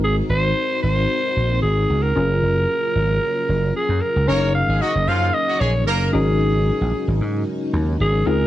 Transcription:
Already playing: G#1 D#3 G#3 C4 D#4 F#4 A#4
0.04 G#4
0.29 G#1 C5
0.82 G#1 C5
1.37 A#1
1.62 G#1 G#4
1.90 C#2
2.02 A#4
2.16 F#1 C#3 F#3 A#3 C#4 F4 G#4 A#4
2.43 F#1
2.95 G#1
3.49 F#1
3.76 G#4
3.89 F#2
4.02 A#4
4.16 C#2
4.28 F#1 C#3 F#3 A#3 C#4 D#4 G#4 A#4 C#5
4.55 F5
4.68 G#1 G#3 G#4
4.80 F#3 F#4 D#5
4.95 F#1
5.07 F#2 F3 F4 F5
5.34 D#5
5.48 F#3 F#4
5.60 A#1 G#3 G#4 C#5
5.87 F#1 A#3 A#4
6.13 G#1 G#3 C#4 D#4 F#4 G#4 A#4
6.81 A#1
7.08 G#1
7.21 G#2
7.73 D#2
8.00 G#1 G#4
8.26 C#2 G#3 C4 D#4 F4 G#4 A#4 F5

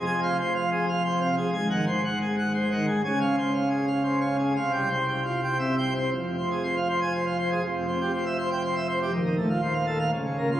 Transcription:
0.06 F1 F2 G#5
0.23 C3 F5
0.39 C5
0.55 F5
0.72 G#4
0.88 F5
1.04 C5
1.21 C3 F5
1.37 G#4
1.53 G#1 G#2 G#5
1.70 D#3 F#5
1.87 C5
2.04 F#5
2.21 G#4
2.38 F#5
2.54 C5
2.71 D#3 F#5
2.88 G#4
3.04 C#2 C#3 G#5
3.21 C#4 F5
3.38 C5
3.54 F5
3.70 G#4
3.87 F5
4.03 C5
4.20 C#4 F5
4.39 G#4
4.56 C2 C3 F5
4.73 G3 G5
4.90 C5
5.07 G5
5.25 F4
5.43 G5
5.59 C2 C3 E5
5.77 C4 G5
5.95 C5
6.12 F1 F2
6.25 C3
6.38 C4
6.51 G#4
6.64 C5
6.76 F5
6.89 C5
7.01 G#5
7.13 C5
7.26 F5
7.38 C5
7.51 G#4
7.63 F1 F2
7.75 C3
7.88 C4
8.00 G4
8.13 C5
8.26 E5
8.38 C5
8.51 G5
8.64 C5
8.76 E5
8.88 C5
9.01 G4
9.13 D#1 D#2
9.25 D#3
9.38 A3
9.50 F4
9.61 C5
9.73 F5
9.86 A4
9.99 F5
10.11 C#1 C#2
10.25 C#3
10.38 A#3
10.51 F4

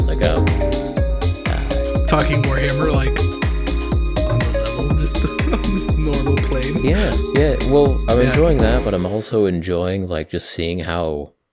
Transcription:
Already playing: F1 C3 G3 G#3 A#3 C4 D#4 A#4 G5
0.12 tambourine
0.23 F1 C5, kick, open hi-hat, tambourine
0.36 F2 C3 G3 G#3 A#3 D#4, tambourine
0.47 finger snap, kick, snare, tambourine
0.61 D5, tambourine
0.72 D#1 C3 G3 G#3 A#3 D4, open hi-hat, tambourine
0.86 tambourine
0.96 A#1 C#4 D#4 F4 G#4 C#5 C6 D#6, kick, tambourine
1.21 F2, open hi-hat, tambourine
1.35 tambourine
1.45 finger snap, kick, snare, tambourine
1.59 tambourine
1.71 A#1 C#5, open hi-hat, tambourine
1.84 snare, tambourine
1.95 kick, tambourine
2.08 D#5, tambourine
2.20 A#1, open hi-hat, tambourine
2.33 A#2, tambourine
2.44 finger snap, kick, snare, tambourine
2.57 C5, snare, tambourine
2.69 snare, open hi-hat, tambourine
2.82 G#1, tambourine
2.93 A#1, kick, tambourine
3.07 G#4
3.18 F2, open hi-hat, tambourine
3.31 closed hi-hat, tambourine
3.42 finger snap, kick, snare, tambourine
3.56 tambourine
3.67 A#1, finger snap, open hi-hat, tambourine
3.80 snare, tambourine
3.91 kick, tambourine
4.05 tambourine
4.16 A#1 D#5, kick, open hi-hat, tambourine
4.30 A#2, tambourine
4.41 finger snap, kick, snare, tambourine
4.54 C#5, tambourine
4.66 open hi-hat, tambourine
4.79 G#1, tambourine
4.90 F1 A#3 G4 G#4, kick, tambourine
5.15 C2, open hi-hat, tambourine
5.28 tambourine
5.39 finger snap, kick, tambourine
5.53 tambourine
5.64 F1, open hi-hat, tambourine
5.77 tambourine
5.89 kick, tambourine
6.02 tambourine
6.13 F1, open hi-hat, tambourine
6.26 F2, tambourine
6.37 finger snap, kick, tambourine
6.51 tambourine
6.62 open hi-hat, tambourine
6.75 D#1, tambourine
6.87 F1, kick, tambourine
7.12 C2, open hi-hat, tambourine
7.25 tambourine
7.36 finger snap, kick, tambourine
7.50 tambourine
7.60 F1, finger snap, open hi-hat, tambourine
7.74 tambourine
7.85 kick, tambourine
7.99 tambourine
8.10 kick, open hi-hat, tambourine
8.23 D#1, tambourine
8.34 finger snap, kick, tambourine
8.48 F1, tambourine
8.58 A#1 F3 C4 C#4 D#4 F4 G#4 C5, kick, crash

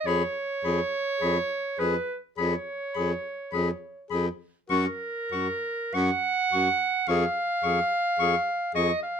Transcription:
0.06 F2 G#4 C#5 B5
0.64 F2 G#4 B5
1.21 F2 G#4 B5
1.79 F2 G#4 B4 B5
2.37 F2 G#4 C#5 B5
2.95 F2 G#4 B5
3.52 F2 G#4 B5
4.10 F2 G#4 B5
4.69 F#2 F#4 A#4 C#6
5.32 F#2 F#4 C#6
5.94 F#2 F#4 F#5 C#6
6.52 F#2 F#4 C#6
7.08 F2 G#4 F5 C#6
7.64 F2 G#4 C#6
8.19 F2 G#4 C#6
8.74 F2 G#4 D#5 C#6
9.03 F5

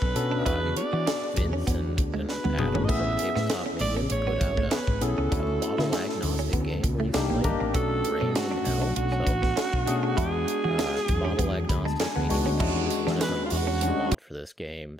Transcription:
Already playing: C#4 D4 F#4 A4 B4
0.02 B1, kick
0.15 B2 C#4 D4 F#4 A4, muted clean electric guitar stroke, closed hi-hat
0.31 D4
0.45 E2 B3 D4 E4 F#4 G#4 B4, kick, closed hi-hat
0.76 D5, muted clean electric guitar stroke, closed hi-hat
0.93 E3 F#4
1.07 D4, snare, closed hi-hat
1.36 E2, muted clean electric guitar stroke, kick, closed hi-hat
1.53 C#4
1.67 E2 B3, kick, closed hi-hat
1.97 D2, muted clean electric guitar stroke, kick, closed hi-hat
2.14 G#3
2.29 B4, snare
2.44 D2 B3, high tom
2.58 F#1 B3 D4 F#4 G#4, muted clean electric guitar stroke, mid tom
2.75 G#1 C#4, floor tom
2.84 D#5
2.88 A1 A3 B3 C#4 E4 G#4 E5, kick, splash
3.19 muted clean electric guitar stroke, closed hi-hat
3.36 A2 B3, snare
3.50 snare, closed hi-hat
3.66 C#4
3.79 A1 D5, muted clean electric guitar stroke, open hi-hat
3.96 C#4
4.10 A1 C#5, closed hi-hat
4.27 B3
4.41 G#1, muted clean electric guitar stroke, kick, closed hi-hat
4.57 A3, kick
4.71 B3 B4, snare, closed hi-hat
4.87 G#1, kick
5.01 B1 B3 C#4 E4 G#4 A4, muted clean electric guitar stroke, closed hi-hat
5.18 C#2 C#4
5.31 D2 A3 C#4 D4 E4 F#4, kick, closed hi-hat
5.62 muted clean electric guitar stroke, closed hi-hat
5.78 D3 E4, snare
5.92 D4, snare, closed hi-hat
6.09 snare
6.22 D2, muted clean electric guitar stroke, open hi-hat
6.39 C#4
6.53 D2 B3, kick, closed hi-hat
6.83 C#2, muted clean electric guitar stroke, kick, closed hi-hat
7.00 A3
7.13 C2 A#3 D4 D#4 G4 G5, snare, closed hi-hat
7.30 A#1 A#3
7.44 G1 A#3 D4 D#4 G4 A#5, muted clean electric guitar stroke, kick, closed hi-hat
7.60 A1 C4
7.74 B1 A3 B3 C#4 D4 F#4 A4, kick, closed hi-hat
8.05 muted clean electric guitar stroke, closed hi-hat
8.21 B2 C#4
8.35 F#4, snare, closed hi-hat
8.51 D4
8.65 B1, muted clean electric guitar stroke, open hi-hat
8.82 D4
8.96 B1 F#4, closed hi-hat
9.12 C#4
9.26 A1, muted clean electric guitar stroke, kick, closed hi-hat
9.42 B3, kick, snare
9.56 C#4, snare, closed hi-hat
9.73 B1, kick
9.86 B2 A3 C#4 D4 G#4, muted clean electric guitar stroke, closed hi-hat
10.03 D4
10.17 E2 G#3 B3 D4 E4 G#4, kick, closed hi-hat
10.24 F#4
10.48 muted clean electric guitar stroke, closed hi-hat
10.64 E3 F#4
10.78 D4, snare, closed hi-hat
10.95 snare
11.08 E2, muted clean electric guitar stroke, kick, closed hi-hat
11.25 C#4
11.39 E2 B3, kick, closed hi-hat
11.69 D2 B5, muted clean electric guitar stroke, kick, closed hi-hat
11.85 G#3 A5
12.00 G#5, snare, closed hi-hat
12.16 D2 B3 F#5
12.29 C#2 G#3 B3 D4 F#4, muted clean electric guitar stroke, open hi-hat
12.46 D2 C#4
12.59 E2 G#3 C#4 D4 E4 F#4, kick, crash, tambourine
12.90 muted clean electric guitar stroke, closed hi-hat, tambourine
13.07 E3 D4, snare
13.21 B3 B4, snare, closed hi-hat, tambourine
13.37 muted clean electric guitar stroke
13.46 F4
13.50 E2 F#4, open hi-hat, tambourine
13.67 C#4
13.81 G3 C#4 D4 F#4, muted clean electric guitar stroke, closed hi-hat, tambourine
13.88 G#3
14.11 D4, closed hi-hat

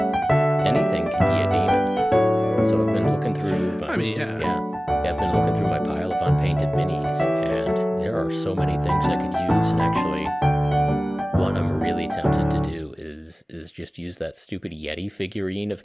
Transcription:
0.00 F#5
0.13 G5
0.22 F#5
0.29 D3 F#4 A4 E5
0.59 F#5
0.67 D5
0.75 F#3 A3 D4 G4 E5
1.06 D5
1.14 F#5
1.20 G2 B3 G4 E5
1.51 A4 F#5
1.67 G3 B3 D4 B4 G5
1.97 A4 F#5
2.11 A2 F#3 A3 D4 F#4 C#5
2.43 D5
2.51 B4
2.57 A2 G3 A3 C#4 E4 C#5
2.88 G4 E5
3.04 D3 F#4 D5
3.50 F#3 A3 D4
3.96 A2
4.44 F#3 A3 D4 F#5 B5
4.73 F#5 A5
4.88 D2 D3 D5 F#5
5.18 F#5 A5
5.32 A1 A2 D5 F#5
5.64 D5 F#5
5.79 F#3 A3 D4
6.11 D5 F#5
6.26 D2 D3
6.56 C#5 E5
6.73 D3 F#4
7.04 D5 F#5
7.19 E3 G4 C#5 E5
7.49 A4 C#5
7.66 F#3 A4 C#5 E5
8.13 E3 G4
8.57 D2 D3
8.89 G5 B5
9.04 F#3 C4 D4 F#5 A5
9.34 E5 G5
9.49 A1 A2 F#5 A5
9.80 G5 B5
9.95 F#3 C4 D4 A5 C6
10.25 F#5 A5
10.41 D2 D3 D5 G5
10.71 D5 F#5
10.88 G3 A#3 D4
11.19 D5 G5
11.34 G1 G2
11.80 G3 A#3 D4 D5 F#5
12.10 E5 G5
12.24 D2 A2 F#3 A3 D4 F#4 D5

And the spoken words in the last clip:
Anything can be a demon. So I've been looking through. My, I mean, yeah. yeah. Yeah, I've been looking through my pile of unpainted minis, and there are so many things I could use. And actually, one I'm really tempted to do is is just use that stupid Yeti figurine of